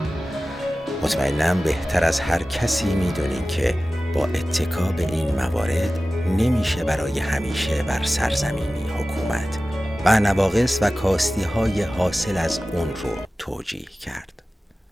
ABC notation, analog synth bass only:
X:1
M:6/8
L:1/8
Q:3/8=72
K:E
V:1 name="Analog synth bass" clef=bass
C,, z4 z | C,,2 C,,4 | E,, E,,4- E,, | E, E,,4- E,, |
=D,, D,,4- D,, | =D, =D,,4- D,, | C,, C,,4- C,, | A,,, A,,,4- A,,, |]